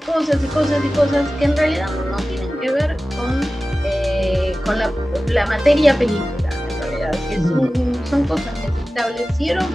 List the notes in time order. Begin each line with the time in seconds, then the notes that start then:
0.02 snare
0.20 snare
0.32 C2 C4 D#4 G4 A#4 D#5, kick, closed hi-hat, crash, downlifter
0.51 G2, closed hi-hat
0.63 C5, open hi-hat
0.94 snare, closed hi-hat
1.13 C2 F5, closed hi-hat
1.25 C2 C4 D#4 G4 A#4, snare
1.44 F5, kick, closed hi-hat
1.56 D#2 C4 D#4 G4 A#4 F5, closed hi-hat
1.75 snare, closed hi-hat
1.87 A#1 C4 D#4 G4 A#4, open hi-hat
2.06 C4 D#4 G4 A#4
2.18 snare, closed hi-hat
2.37 closed hi-hat
2.49 C4 D#4 G4 A#4
2.67 C4 D#4 G4 D5, closed hi-hat
2.80 G1 G3 F4 A#4, kick, closed hi-hat
2.99 C2, closed hi-hat
3.11 G5, open hi-hat
3.30 kick, snare
3.42 A#1, snare, closed hi-hat
3.61 G5, closed hi-hat
3.72 D4 F4 G4 A#4, kick
3.92 closed hi-hat
4.04 closed hi-hat
4.23 closed hi-hat
4.35 F1 D4 F4 G4 A#4, kick, snare, open hi-hat
4.54 closed hi-hat
4.66 snare, closed hi-hat
4.84 D4 F4 G4 A#4, closed hi-hat
4.96 C2 D4 F4 G4 A#4
5.15 snare, closed hi-hat
5.27 F1 D#4 A#4, kick, closed hi-hat
5.46 C2, closed hi-hat
5.58 C5, open hi-hat
5.64 open hi-hat
5.69 open hi-hat
5.77 open hi-hat
5.79 open hi-hat
5.86 snare, closed hi-hat, open hi-hat
6.08 F2 F5, closed hi-hat
6.20 F1 C4 D#4 F4 A#4
6.39 kick, closed hi-hat
6.51 A#1 C4 D#4 F4 A#4 G5, closed hi-hat
6.70 G5, snare, closed hi-hat
6.82 D#1 C4 D#4 F4 A#4, open hi-hat
7.00 C4 D#4 F4 A#4
7.13 G5, snare, closed hi-hat
7.32 closed hi-hat
7.44 C4 D#4 F4 A#4
7.62 C4 D#4 F4 D5
7.75 A#1 A#3 D5 A5, kick, closed hi-hat
7.94 D2, closed hi-hat
8.06 open hi-hat
8.24 kick, snare
8.36 F1 F5, snare, closed hi-hat
8.55 F5, closed hi-hat
8.67 A#3 D4 F4 A4, kick, snare
8.74 snare
8.78 snare
8.87 closed hi-hat
8.98 F5, closed hi-hat
9.17 F5, closed hi-hat
9.29 kick, snare
9.48 D2, closed hi-hat
9.60 A#3 D4 F4 A4, snare, closed hi-hat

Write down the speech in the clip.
cosas y cosas y cosas que en realidad no tienen que ver con eh, con la, materia película, en realidad, que son, son cosas que se establecieron